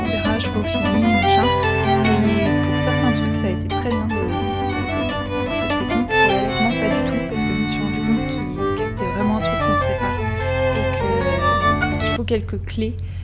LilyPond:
<<
  \new Staff \with { instrumentName = "Violin" } { \time 6/8 \key g \major \tempo 4. = 99 e''8 d''8 b'8 e''8 d''8 f''8 | g''8 b''8 a''8 g''8 fis''8 e''8 | d''2~ d''8 r8 | g''8 b''8 a''8 g''4 fis''8 |
e''8 d''8 b'8 e''8 d''8 f''8 | a''8 g''8 fis''8 e''8 d''8 e''8 | fis''2~ fis''8 r8 | r4. g''4. |
a''2. | ais''4. fis''4. | }
  \new Staff \with { instrumentName = "Violin" } { \time 6/8 \key g \major e'8 d'8 b8 e'8 d'8 f'8 | g'8 b'8 a'8 g'8 fis'8 e'8 | d'2~ d'8 r8 | g'8 b'8 a'8 g'4 fis'8 |
e'8 d'8 b8 e'8 d'8 f'8 | a'8 g'8 fis'8 e'8 d'8 e'8 | fis'2~ fis'8 r8 | g8 a8 b8 b8 e'8 d'8 |
c'8 b8 a8 c'4. | g16 ais16 cis'16 e'16 cis'16 ais16 a16 d'16 fis'16 d'16 a16 d'16 | }
  \new Staff \with { instrumentName = "Viola" } { \time 6/8 \key g \major b16 r16 b16 b16 b16 b16 r16 b16 b16 b16 b16 b16 | g4. a4. | b4. a4 r8 | d'16 b16 d'16 b16 d'16 b16 d'16 b16 d'16 b16 d'16 b16 |
d'16 b16 d'16 b16 d'16 b16 d'16 b16 d'16 b16 d'16 b16 | c'4. c'4. | a4. a8 c'8 b8 | g'8 a'8 b'8 b'8 e''8 d''8 |
c''8 b'8 a'8 c''4. | ais'8 cis''8 d''8 d''8 fis''8 e''8 | }
  \new Staff \with { instrumentName = "Cello" } { \clef bass \time 6/8 \key g \major g,16 r16 g,16 g,16 g,16 g,16 r16 g,16 g,16 g,16 g,16 g,16 | c2. | d2~ d8 r8 | g,2.~ |
g,2. | c4. e4. | d2~ d8 r8 | g,8 a,8 b,8 b,8 e8 d8 |
c8 b,8 a,8 c4. | cis,4~ cis,16 r16 d,4~ d,16 r16 | }
>>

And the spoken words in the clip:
on verra, je ferai au feeling, machin. Et pour certains trucs, ça a été très bien d'avoir cette technique. Pour l'allaitement, pas du tout, parce que je me suis rendu compte que c'était vraiment un truc qu'on prépare et euh, qu'il faut quelques clés.